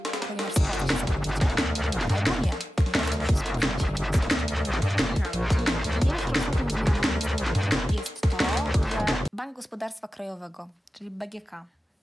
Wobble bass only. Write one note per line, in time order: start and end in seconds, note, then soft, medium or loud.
0.56 0.89 G1 medium
0.90 1.06 F1 loud
1.07 1.23 G1 loud
1.24 1.57 G1 loud
1.58 2.08 D2 loud
2.09 2.25 G2 medium
2.27 2.42 F1 loud
2.95 3.27 D2 loud
3.29 3.61 G1 loud
3.63 3.79 F1 loud
3.80 3.96 G1 loud
3.97 4.30 G1 loud
4.31 4.81 D2 loud
4.82 4.98 G2 loud
4.99 5.15 F1 medium
5.33 5.83 A#1 loud
5.84 6.00 D2 loud
6.02 6.34 G1 loud
6.36 6.51 F1 loud
6.53 6.68 G1 loud
6.70 7.02 G1 loud
7.04 7.54 D2 medium
7.55 7.71 G2 loud
7.72 7.88 F1 loud
8.40 8.73 D2 loud
8.74 9.07 G1 loud
9.08 9.24 F1 loud